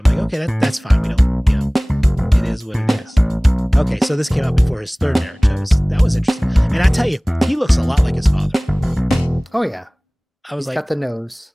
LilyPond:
<<
  \new Staff \with { instrumentName = "Slap bass" } { \clef bass \time 4/4 \key e \dorian \tempo 4 = 106 a,,8 r16 a,8 r16 a,,8 b,,8 cis,8 r16 cis,16 fis,,16 e,,16 | a,,8 r16 a,8 r16 a,,8 b,,8 b,,8 r8 e,,8~ | e,,8 r16 e,8 r16 g,8 g,,8 a,,8 r16 b,,16 a,,16 b,,16 | e,,8 r16 e,8 r16 e,8 e,,8 g,,8 r16 g,,16 e,,16 b,,16 |
e,,8 r2. r8 | }
  \new DrumStaff \with { instrumentName = "Drums" } \drummode { \time 4/4 <hh bd>8 hh16 hh16 sn16 hh16 <hh bd>16 hh16 <hh bd>8 <hh bd>16 hh16 sn16 hh16 <hh bd>16 hh16 | <hh bd>16 hh16 hh16 hh16 sn8 <hh bd>16 hh16 <hh bd>16 hh16 <hh bd>16 hh16 sn8 hh16 hh16 | <hh bd>8 hh16 hh16 sn8 <hh bd>16 hh16 <hh bd>8 <hh bd>16 hh16 sn16 hh16 <hh bd>16 hh16 | <hh bd>16 hh16 hh16 hh16 sn16 hh16 <hh bd>16 hh16 <hh bd>8 <hh bd>16 hh16 sn8 hho16 hh16 |
<cymc sn tomfh>4 r4 r4 r4 | }
>>